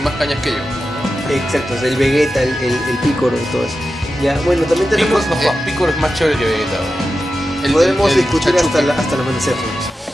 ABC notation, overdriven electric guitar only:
X:1
M:6/8
L:1/8
Q:3/8=60
K:Elyd
V:1 name="Overdriven electric guitar"
[E,B,EG]6 | [B,DG]6 | [G,CEG]6 | [F,CEA]6 |
[B,EG]6 |]